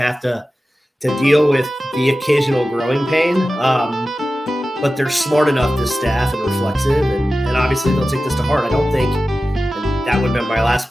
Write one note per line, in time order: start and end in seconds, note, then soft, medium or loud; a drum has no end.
1.08 1.27 G3 medium
1.08 1.27 C4 medium
1.08 1.27 E4 medium
1.08 1.27 G4 medium
1.08 1.23 C5 medium
1.24 1.36 D5 medium
1.36 1.56 C4 soft
1.36 1.55 E4 soft
1.36 1.55 G4 soft
1.36 1.51 C5 medium
1.52 1.62 B4 medium
1.64 1.79 B4 medium
1.80 1.93 C5 medium
1.93 2.12 C4 soft
1.93 2.12 E4 soft
1.93 2.11 G4 soft
1.93 2.21 B4 medium
2.22 2.37 C5 medium
2.38 2.51 A4 medium
2.50 2.69 C4 soft
2.50 2.69 E4 soft
2.50 2.68 G4 soft
2.50 2.78 G4 medium
2.80 2.94 F4 medium
2.95 3.06 E4 medium
3.06 3.26 C4 soft
3.06 3.25 E4 soft
3.06 3.34 E4 medium
3.06 3.24 G4 medium
3.34 3.53 F#3 medium
3.34 3.53 C4 medium
3.34 3.53 D4 medium
3.34 3.49 C5 medium
3.34 muted steel-string acoustic guitar stroke medium
3.50 3.63 D5 medium
3.63 3.83 C4 soft
3.63 3.82 D4 soft
3.63 3.81 A4 soft
3.63 3.78 C5 medium
3.78 3.91 A4 medium
3.93 4.06 A4 medium
4.07 4.19 B4 medium
4.18 4.39 C4 soft
4.18 4.38 D4 soft
4.18 4.37 A4 medium
4.18 4.47 A4 medium
4.46 4.65 B3 medium
4.46 4.65 D4 medium
4.46 4.66 G4 medium
4.46 4.63 B4 medium
4.64 4.76 A4 medium
4.76 4.95 D4 soft
4.76 4.94 G4 soft
4.76 5.04 G4 medium
5.06 5.20 F4 medium
5.20 5.33 E4 medium
5.32 5.51 D4 soft
5.32 5.61 E4 medium
5.32 5.50 G4 medium
5.59 5.85 C2 medium
5.59 5.78 C4 medium
5.59 5.79 E4 medium
5.59 5.79 G4 medium
5.59 5.76 C5 medium
5.77 5.90 D5 medium
5.88 6.08 E4 soft
5.88 6.06 G4 medium
5.88 6.04 C5 medium
6.06 6.29 C2 medium
6.06 6.18 B4 medium
6.19 6.33 B4 medium
6.34 6.46 C5 medium
6.44 6.70 G2 medium
6.44 6.64 E4 soft
6.44 6.63 G4 medium
6.48 6.74 B4 medium
6.75 7.10 C2 medium
6.75 6.89 C5 medium
6.90 7.02 A4 medium
7.01 7.21 E4 soft
7.01 7.19 G4 medium
7.01 7.29 G4 medium
7.18 7.59 C2 medium
7.31 7.45 F4 medium
7.46 7.58 E4 medium
7.57 7.71 C#2 medium
7.57 7.76 E4 soft
7.57 7.86 E4 medium
7.57 7.75 G4 medium
7.84 8.10 D2 loud
7.84 8.03 F#3 medium
7.84 8.04 C4 medium
7.84 8.04 D4 medium
7.84 8.04 A4 medium
7.84 8.01 C5 medium
8.01 8.14 D5 medium
8.14 8.33 C4 soft
8.14 8.33 D4 soft
8.14 8.32 A4 medium
8.14 8.29 C5 medium
8.30 8.53 D2 medium
8.30 8.43 B4 medium
8.44 8.57 B4 medium
8.58 8.70 C5 medium
8.70 8.94 A1 medium
8.70 8.89 C4 soft
8.70 8.88 D4 medium
8.70 8.88 A4 medium
8.70 8.98 A4 medium
8.99 9.35 G1 medium
8.99 9.17 B3 medium
8.99 9.17 D4 medium
8.99 9.18 G4 medium
8.99 9.14 B4 medium
9.15 9.27 A4 medium
9.28 9.47 D4 soft
9.28 9.55 G4 medium
9.28 9.46 G4 soft
9.42 9.66 G1 medium
9.56 9.70 F4 medium
9.72 9.82 E4 medium
9.83 9.97 G1 medium
9.83 10.03 D4 soft
9.83 10.10 E4 medium
9.83 10.02 G4 medium
10.11 10.35 C2 loud
10.11 10.30 G3 medium
10.11 10.30 E4 medium
10.11 10.26 G4 medium
10.11 10.31 G4 medium
10.11 muted steel-string acoustic guitar stroke medium
10.27 10.40 D5 medium
10.40 10.59 C4 soft
10.40 10.59 E4 soft
10.40 10.54 C5 medium
10.56 10.77 C2 medium
10.56 10.66 B4 medium
10.67 10.77 B4 medium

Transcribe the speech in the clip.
have to to deal with the occasional growing pain. Um, but they're smart enough, this staff, and reflexive, and and obviously they'll take this to heart. I don't think, and that would have been my last